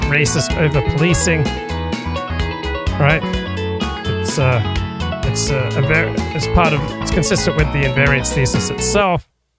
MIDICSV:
0, 0, Header, 1, 5, 480
1, 0, Start_track
1, 0, Tempo, 473186
1, 516, Time_signature, 5, 2, 24, 8
1, 9146, End_track
2, 0, Start_track
2, 0, Title_t, "Clean electric guitar"
2, 0, Program_c, 0, 27
2, 18, Note_on_c, 0, 69, 62
2, 261, Note_off_c, 0, 69, 0
2, 261, Note_on_c, 0, 71, 67
2, 389, Note_off_c, 0, 71, 0
2, 390, Note_on_c, 0, 76, 68
2, 508, Note_on_c, 0, 68, 80
2, 513, Note_off_c, 0, 76, 0
2, 750, Note_off_c, 0, 68, 0
2, 754, Note_on_c, 0, 69, 67
2, 861, Note_off_c, 0, 69, 0
2, 865, Note_on_c, 0, 68, 57
2, 1110, Note_off_c, 0, 68, 0
2, 1110, Note_on_c, 0, 73, 57
2, 1227, Note_on_c, 0, 71, 62
2, 1233, Note_off_c, 0, 73, 0
2, 1355, Note_off_c, 0, 71, 0
2, 1355, Note_on_c, 0, 69, 58
2, 1475, Note_off_c, 0, 69, 0
2, 1481, Note_on_c, 0, 68, 72
2, 1593, Note_off_c, 0, 68, 0
2, 1593, Note_on_c, 0, 69, 55
2, 1720, Note_off_c, 0, 69, 0
2, 1720, Note_on_c, 0, 71, 59
2, 1955, Note_off_c, 0, 71, 0
2, 1955, Note_on_c, 0, 73, 75
2, 2074, Note_off_c, 0, 73, 0
2, 2074, Note_on_c, 0, 71, 61
2, 2190, Note_on_c, 0, 73, 66
2, 2195, Note_off_c, 0, 71, 0
2, 2309, Note_off_c, 0, 73, 0
2, 2309, Note_on_c, 0, 75, 63
2, 2429, Note_on_c, 0, 68, 71
2, 2433, Note_off_c, 0, 75, 0
2, 2547, Note_off_c, 0, 68, 0
2, 2547, Note_on_c, 0, 71, 67
2, 2665, Note_off_c, 0, 71, 0
2, 2669, Note_on_c, 0, 68, 72
2, 2787, Note_on_c, 0, 73, 65
2, 2793, Note_off_c, 0, 68, 0
2, 2906, Note_off_c, 0, 73, 0
2, 2906, Note_on_c, 0, 75, 81
2, 3134, Note_off_c, 0, 75, 0
2, 3138, Note_on_c, 0, 73, 67
2, 3259, Note_off_c, 0, 73, 0
2, 3263, Note_on_c, 0, 71, 54
2, 3369, Note_off_c, 0, 71, 0
2, 3381, Note_on_c, 0, 71, 76
2, 3507, Note_off_c, 0, 71, 0
2, 3507, Note_on_c, 0, 73, 59
2, 3619, Note_off_c, 0, 73, 0
2, 3623, Note_on_c, 0, 69, 65
2, 3852, Note_off_c, 0, 69, 0
2, 3857, Note_on_c, 0, 68, 69
2, 4100, Note_off_c, 0, 68, 0
2, 4104, Note_on_c, 0, 69, 67
2, 4345, Note_off_c, 0, 69, 0
2, 4345, Note_on_c, 0, 71, 74
2, 4467, Note_off_c, 0, 71, 0
2, 4471, Note_on_c, 0, 69, 56
2, 4586, Note_off_c, 0, 69, 0
2, 4586, Note_on_c, 0, 66, 66
2, 4709, Note_off_c, 0, 66, 0
2, 4714, Note_on_c, 0, 68, 60
2, 4838, Note_off_c, 0, 68, 0
2, 4838, Note_on_c, 0, 69, 72
2, 5075, Note_off_c, 0, 69, 0
2, 5075, Note_on_c, 0, 71, 79
2, 5192, Note_off_c, 0, 71, 0
2, 5196, Note_on_c, 0, 76, 59
2, 5314, Note_on_c, 0, 68, 83
2, 5316, Note_off_c, 0, 76, 0
2, 5555, Note_off_c, 0, 68, 0
2, 5561, Note_on_c, 0, 69, 63
2, 5673, Note_off_c, 0, 69, 0
2, 5677, Note_on_c, 0, 68, 61
2, 5917, Note_off_c, 0, 68, 0
2, 5919, Note_on_c, 0, 73, 69
2, 6038, Note_off_c, 0, 73, 0
2, 6047, Note_on_c, 0, 69, 73
2, 6158, Note_off_c, 0, 69, 0
2, 6158, Note_on_c, 0, 68, 60
2, 6282, Note_off_c, 0, 68, 0
2, 6282, Note_on_c, 0, 66, 74
2, 6404, Note_off_c, 0, 66, 0
2, 6404, Note_on_c, 0, 68, 64
2, 6517, Note_off_c, 0, 68, 0
2, 6521, Note_on_c, 0, 69, 63
2, 6759, Note_off_c, 0, 69, 0
2, 6761, Note_on_c, 0, 73, 76
2, 6891, Note_off_c, 0, 73, 0
2, 6891, Note_on_c, 0, 71, 66
2, 7005, Note_off_c, 0, 71, 0
2, 7005, Note_on_c, 0, 73, 72
2, 7120, Note_off_c, 0, 73, 0
2, 7120, Note_on_c, 0, 76, 63
2, 7237, Note_on_c, 0, 69, 69
2, 7238, Note_off_c, 0, 76, 0
2, 7357, Note_off_c, 0, 69, 0
2, 7361, Note_on_c, 0, 73, 65
2, 7479, Note_off_c, 0, 73, 0
2, 7487, Note_on_c, 0, 68, 72
2, 7602, Note_off_c, 0, 68, 0
2, 7606, Note_on_c, 0, 73, 68
2, 7719, Note_off_c, 0, 73, 0
2, 7719, Note_on_c, 0, 75, 83
2, 7958, Note_off_c, 0, 75, 0
2, 7963, Note_on_c, 0, 73, 69
2, 8075, Note_on_c, 0, 71, 54
2, 8080, Note_off_c, 0, 73, 0
2, 8182, Note_off_c, 0, 71, 0
2, 8194, Note_on_c, 0, 71, 70
2, 8315, Note_off_c, 0, 71, 0
2, 8316, Note_on_c, 0, 75, 63
2, 8435, Note_on_c, 0, 71, 72
2, 8437, Note_off_c, 0, 75, 0
2, 8669, Note_off_c, 0, 71, 0
2, 8673, Note_on_c, 0, 68, 71
2, 8909, Note_off_c, 0, 68, 0
2, 8913, Note_on_c, 0, 69, 67
2, 9146, Note_off_c, 0, 69, 0
2, 9146, End_track
3, 0, Start_track
3, 0, Title_t, "Clean electric guitar"
3, 0, Program_c, 1, 27
3, 0, Note_on_c, 1, 54, 56
3, 0, Note_on_c, 1, 63, 43
3, 0, Note_on_c, 1, 66, 51
3, 13, Note_on_c, 1, 47, 69
3, 24, Note_on_c, 1, 57, 54
3, 269, Note_off_c, 1, 66, 0
3, 281, Note_on_c, 1, 66, 60
3, 495, Note_off_c, 1, 54, 0
3, 498, Note_off_c, 1, 63, 0
3, 501, Note_on_c, 1, 52, 61
3, 505, Note_off_c, 1, 47, 0
3, 510, Note_off_c, 1, 57, 0
3, 510, Note_on_c, 1, 63, 55
3, 518, Note_off_c, 1, 66, 0
3, 759, Note_on_c, 1, 68, 47
3, 995, Note_off_c, 1, 68, 0
3, 999, Note_on_c, 1, 66, 65
3, 1143, Note_off_c, 1, 66, 0
3, 1143, Note_on_c, 1, 68, 54
3, 1237, Note_on_c, 1, 59, 53
3, 1466, Note_off_c, 1, 68, 0
3, 1478, Note_on_c, 1, 68, 51
3, 1713, Note_off_c, 1, 63, 0
3, 1732, Note_on_c, 1, 63, 48
3, 1959, Note_on_c, 1, 47, 55
3, 2201, Note_off_c, 1, 68, 0
3, 2205, Note_on_c, 1, 66, 57
3, 2333, Note_off_c, 1, 66, 0
3, 2333, Note_on_c, 1, 68, 55
3, 2435, Note_off_c, 1, 63, 0
3, 2437, Note_off_c, 1, 47, 0
3, 2440, Note_off_c, 1, 52, 0
3, 2444, Note_on_c, 1, 52, 59
3, 2451, Note_on_c, 1, 63, 43
3, 2684, Note_off_c, 1, 68, 0
3, 2693, Note_on_c, 1, 71, 56
3, 2888, Note_off_c, 1, 59, 0
3, 2892, Note_off_c, 1, 63, 0
3, 2896, Note_off_c, 1, 71, 0
3, 2936, Note_on_c, 1, 42, 60
3, 2941, Note_off_c, 1, 52, 0
3, 2945, Note_on_c, 1, 54, 54
3, 2953, Note_on_c, 1, 57, 49
3, 2961, Note_on_c, 1, 64, 50
3, 2967, Note_on_c, 1, 68, 51
3, 3174, Note_off_c, 1, 68, 0
3, 3179, Note_on_c, 1, 66, 48
3, 3288, Note_off_c, 1, 66, 0
3, 3288, Note_on_c, 1, 68, 42
3, 3406, Note_off_c, 1, 64, 0
3, 3410, Note_on_c, 1, 64, 58
3, 3638, Note_off_c, 1, 54, 0
3, 3650, Note_on_c, 1, 54, 48
3, 3882, Note_off_c, 1, 68, 0
3, 3890, Note_on_c, 1, 66, 56
3, 4024, Note_off_c, 1, 66, 0
3, 4024, Note_on_c, 1, 68, 40
3, 4129, Note_off_c, 1, 57, 0
3, 4133, Note_on_c, 1, 57, 51
3, 4377, Note_on_c, 1, 49, 62
3, 4601, Note_off_c, 1, 64, 0
3, 4613, Note_on_c, 1, 64, 57
3, 4826, Note_off_c, 1, 42, 0
3, 4838, Note_on_c, 1, 42, 67
3, 4847, Note_off_c, 1, 57, 0
3, 4851, Note_on_c, 1, 57, 54
3, 5090, Note_off_c, 1, 68, 0
3, 5094, Note_on_c, 1, 66, 58
3, 5294, Note_off_c, 1, 54, 0
3, 5296, Note_off_c, 1, 64, 0
3, 5298, Note_off_c, 1, 49, 0
3, 5312, Note_off_c, 1, 42, 0
3, 5316, Note_on_c, 1, 45, 57
3, 5320, Note_off_c, 1, 57, 0
3, 5324, Note_on_c, 1, 61, 54
3, 5325, Note_off_c, 1, 66, 0
3, 5578, Note_on_c, 1, 71, 50
3, 5827, Note_on_c, 1, 64, 60
3, 6057, Note_on_c, 1, 52, 57
3, 6285, Note_off_c, 1, 71, 0
3, 6289, Note_on_c, 1, 68, 55
3, 6510, Note_off_c, 1, 61, 0
3, 6522, Note_on_c, 1, 61, 47
3, 6749, Note_off_c, 1, 45, 0
3, 6761, Note_on_c, 1, 45, 59
3, 7009, Note_off_c, 1, 64, 0
3, 7021, Note_on_c, 1, 64, 55
3, 7222, Note_off_c, 1, 45, 0
3, 7231, Note_off_c, 1, 61, 0
3, 7234, Note_on_c, 1, 45, 72
3, 7243, Note_on_c, 1, 61, 55
3, 7483, Note_off_c, 1, 68, 0
3, 7489, Note_on_c, 1, 71, 61
3, 7687, Note_off_c, 1, 45, 0
3, 7691, Note_off_c, 1, 61, 0
3, 7694, Note_off_c, 1, 71, 0
3, 7700, Note_off_c, 1, 64, 0
3, 7727, Note_off_c, 1, 52, 0
3, 7731, Note_on_c, 1, 47, 64
3, 7740, Note_on_c, 1, 57, 52
3, 7741, Note_on_c, 1, 54, 45
3, 7748, Note_on_c, 1, 63, 53
3, 7758, Note_on_c, 1, 69, 56
3, 7948, Note_off_c, 1, 69, 0
3, 7960, Note_on_c, 1, 69, 52
3, 8182, Note_off_c, 1, 63, 0
3, 8186, Note_on_c, 1, 61, 60
3, 8298, Note_off_c, 1, 61, 0
3, 8298, Note_on_c, 1, 63, 54
3, 8409, Note_off_c, 1, 54, 0
3, 8421, Note_on_c, 1, 54, 61
3, 8666, Note_off_c, 1, 69, 0
3, 8670, Note_on_c, 1, 66, 55
3, 8890, Note_off_c, 1, 57, 0
3, 8902, Note_on_c, 1, 57, 49
3, 9146, Note_off_c, 1, 47, 0
3, 9146, Note_off_c, 1, 54, 0
3, 9146, Note_off_c, 1, 57, 0
3, 9146, Note_off_c, 1, 63, 0
3, 9146, Note_off_c, 1, 66, 0
3, 9146, End_track
4, 0, Start_track
4, 0, Title_t, "Picked electric bass"
4, 0, Program_c, 2, 34
4, 261, Note_on_c, 2, 33, 77
4, 363, Note_off_c, 2, 33, 0
4, 513, Note_on_c, 2, 40, 68
4, 705, Note_off_c, 2, 40, 0
4, 878, Note_on_c, 2, 52, 64
4, 1068, Note_off_c, 2, 52, 0
4, 1120, Note_on_c, 2, 40, 64
4, 1405, Note_off_c, 2, 40, 0
4, 1487, Note_on_c, 2, 35, 75
4, 1578, Note_off_c, 2, 35, 0
4, 1723, Note_on_c, 2, 40, 69
4, 1911, Note_off_c, 2, 40, 0
4, 2086, Note_on_c, 2, 40, 76
4, 2177, Note_off_c, 2, 40, 0
4, 2329, Note_on_c, 2, 40, 77
4, 2514, Note_off_c, 2, 40, 0
4, 2681, Note_on_c, 2, 37, 77
4, 2774, Note_off_c, 2, 37, 0
4, 2909, Note_on_c, 2, 42, 75
4, 3103, Note_off_c, 2, 42, 0
4, 3277, Note_on_c, 2, 54, 72
4, 3467, Note_off_c, 2, 54, 0
4, 3515, Note_on_c, 2, 42, 68
4, 3802, Note_off_c, 2, 42, 0
4, 3882, Note_on_c, 2, 37, 80
4, 3975, Note_off_c, 2, 37, 0
4, 4116, Note_on_c, 2, 42, 70
4, 4307, Note_off_c, 2, 42, 0
4, 4483, Note_on_c, 2, 42, 74
4, 4576, Note_off_c, 2, 42, 0
4, 4717, Note_on_c, 2, 42, 79
4, 4907, Note_off_c, 2, 42, 0
4, 5071, Note_on_c, 2, 40, 76
4, 5168, Note_off_c, 2, 40, 0
4, 5307, Note_on_c, 2, 33, 75
4, 5502, Note_off_c, 2, 33, 0
4, 5672, Note_on_c, 2, 45, 66
4, 5864, Note_off_c, 2, 45, 0
4, 5903, Note_on_c, 2, 33, 74
4, 6195, Note_off_c, 2, 33, 0
4, 6273, Note_on_c, 2, 40, 77
4, 6370, Note_off_c, 2, 40, 0
4, 6509, Note_on_c, 2, 33, 65
4, 6703, Note_off_c, 2, 33, 0
4, 6861, Note_on_c, 2, 33, 83
4, 6963, Note_off_c, 2, 33, 0
4, 7109, Note_on_c, 2, 33, 88
4, 7303, Note_off_c, 2, 33, 0
4, 7478, Note_on_c, 2, 32, 83
4, 7573, Note_off_c, 2, 32, 0
4, 7699, Note_on_c, 2, 35, 75
4, 7897, Note_off_c, 2, 35, 0
4, 8087, Note_on_c, 2, 47, 73
4, 8274, Note_off_c, 2, 47, 0
4, 8315, Note_on_c, 2, 35, 75
4, 8602, Note_off_c, 2, 35, 0
4, 8665, Note_on_c, 2, 42, 84
4, 8765, Note_off_c, 2, 42, 0
4, 8906, Note_on_c, 2, 35, 70
4, 9101, Note_off_c, 2, 35, 0
4, 9146, End_track
5, 0, Start_track
5, 0, Title_t, "Drums"
5, 23, Note_on_c, 9, 42, 80
5, 25, Note_on_c, 9, 36, 109
5, 26, Note_on_c, 9, 38, 34
5, 125, Note_off_c, 9, 42, 0
5, 126, Note_off_c, 9, 36, 0
5, 128, Note_off_c, 9, 38, 0
5, 271, Note_on_c, 9, 42, 58
5, 373, Note_off_c, 9, 42, 0
5, 509, Note_on_c, 9, 36, 104
5, 509, Note_on_c, 9, 42, 70
5, 610, Note_off_c, 9, 42, 0
5, 611, Note_off_c, 9, 36, 0
5, 751, Note_on_c, 9, 36, 60
5, 752, Note_on_c, 9, 42, 52
5, 852, Note_off_c, 9, 36, 0
5, 853, Note_off_c, 9, 42, 0
5, 990, Note_on_c, 9, 42, 73
5, 1092, Note_off_c, 9, 42, 0
5, 1234, Note_on_c, 9, 42, 54
5, 1336, Note_off_c, 9, 42, 0
5, 1473, Note_on_c, 9, 42, 77
5, 1476, Note_on_c, 9, 38, 98
5, 1575, Note_off_c, 9, 42, 0
5, 1578, Note_off_c, 9, 38, 0
5, 1712, Note_on_c, 9, 42, 60
5, 1813, Note_off_c, 9, 42, 0
5, 1952, Note_on_c, 9, 42, 81
5, 1955, Note_on_c, 9, 38, 98
5, 2054, Note_off_c, 9, 42, 0
5, 2057, Note_off_c, 9, 38, 0
5, 2195, Note_on_c, 9, 42, 53
5, 2297, Note_off_c, 9, 42, 0
5, 2430, Note_on_c, 9, 36, 97
5, 2437, Note_on_c, 9, 42, 85
5, 2532, Note_off_c, 9, 36, 0
5, 2539, Note_off_c, 9, 42, 0
5, 2675, Note_on_c, 9, 42, 58
5, 2777, Note_off_c, 9, 42, 0
5, 2909, Note_on_c, 9, 36, 103
5, 2909, Note_on_c, 9, 42, 82
5, 3010, Note_off_c, 9, 36, 0
5, 3011, Note_off_c, 9, 42, 0
5, 3147, Note_on_c, 9, 36, 59
5, 3150, Note_on_c, 9, 42, 54
5, 3248, Note_off_c, 9, 36, 0
5, 3251, Note_off_c, 9, 42, 0
5, 3381, Note_on_c, 9, 42, 70
5, 3384, Note_on_c, 9, 36, 99
5, 3384, Note_on_c, 9, 38, 28
5, 3482, Note_off_c, 9, 42, 0
5, 3485, Note_off_c, 9, 36, 0
5, 3485, Note_off_c, 9, 38, 0
5, 3620, Note_on_c, 9, 42, 55
5, 3721, Note_off_c, 9, 42, 0
5, 3866, Note_on_c, 9, 42, 72
5, 3870, Note_on_c, 9, 38, 102
5, 3968, Note_off_c, 9, 42, 0
5, 3971, Note_off_c, 9, 38, 0
5, 4105, Note_on_c, 9, 42, 54
5, 4207, Note_off_c, 9, 42, 0
5, 4344, Note_on_c, 9, 42, 74
5, 4347, Note_on_c, 9, 38, 88
5, 4445, Note_off_c, 9, 42, 0
5, 4448, Note_off_c, 9, 38, 0
5, 4586, Note_on_c, 9, 42, 49
5, 4688, Note_off_c, 9, 42, 0
5, 4825, Note_on_c, 9, 36, 95
5, 4827, Note_on_c, 9, 42, 77
5, 4926, Note_off_c, 9, 36, 0
5, 4928, Note_off_c, 9, 42, 0
5, 5072, Note_on_c, 9, 42, 58
5, 5174, Note_off_c, 9, 42, 0
5, 5306, Note_on_c, 9, 36, 94
5, 5308, Note_on_c, 9, 42, 76
5, 5407, Note_off_c, 9, 36, 0
5, 5409, Note_off_c, 9, 42, 0
5, 5545, Note_on_c, 9, 36, 59
5, 5547, Note_on_c, 9, 42, 57
5, 5550, Note_on_c, 9, 38, 31
5, 5647, Note_off_c, 9, 36, 0
5, 5648, Note_off_c, 9, 42, 0
5, 5651, Note_off_c, 9, 38, 0
5, 5789, Note_on_c, 9, 42, 71
5, 5891, Note_off_c, 9, 42, 0
5, 6029, Note_on_c, 9, 42, 57
5, 6130, Note_off_c, 9, 42, 0
5, 6262, Note_on_c, 9, 42, 77
5, 6265, Note_on_c, 9, 38, 98
5, 6364, Note_off_c, 9, 42, 0
5, 6367, Note_off_c, 9, 38, 0
5, 6501, Note_on_c, 9, 42, 61
5, 6603, Note_off_c, 9, 42, 0
5, 6742, Note_on_c, 9, 42, 87
5, 6745, Note_on_c, 9, 38, 106
5, 6844, Note_off_c, 9, 42, 0
5, 6847, Note_off_c, 9, 38, 0
5, 6978, Note_on_c, 9, 42, 55
5, 7079, Note_off_c, 9, 42, 0
5, 7219, Note_on_c, 9, 42, 74
5, 7222, Note_on_c, 9, 36, 99
5, 7320, Note_off_c, 9, 42, 0
5, 7323, Note_off_c, 9, 36, 0
5, 7460, Note_on_c, 9, 42, 59
5, 7562, Note_off_c, 9, 42, 0
5, 7695, Note_on_c, 9, 42, 77
5, 7701, Note_on_c, 9, 36, 103
5, 7797, Note_off_c, 9, 42, 0
5, 7803, Note_off_c, 9, 36, 0
5, 7940, Note_on_c, 9, 42, 49
5, 7941, Note_on_c, 9, 36, 57
5, 7943, Note_on_c, 9, 38, 32
5, 8041, Note_off_c, 9, 42, 0
5, 8042, Note_off_c, 9, 36, 0
5, 8044, Note_off_c, 9, 38, 0
5, 8181, Note_on_c, 9, 36, 94
5, 8182, Note_on_c, 9, 42, 68
5, 8283, Note_off_c, 9, 36, 0
5, 8283, Note_off_c, 9, 42, 0
5, 8425, Note_on_c, 9, 42, 52
5, 8428, Note_on_c, 9, 38, 31
5, 8527, Note_off_c, 9, 42, 0
5, 8530, Note_off_c, 9, 38, 0
5, 8658, Note_on_c, 9, 42, 70
5, 8661, Note_on_c, 9, 38, 102
5, 8760, Note_off_c, 9, 42, 0
5, 8763, Note_off_c, 9, 38, 0
5, 8906, Note_on_c, 9, 42, 59
5, 9008, Note_off_c, 9, 42, 0
5, 9146, End_track
0, 0, End_of_file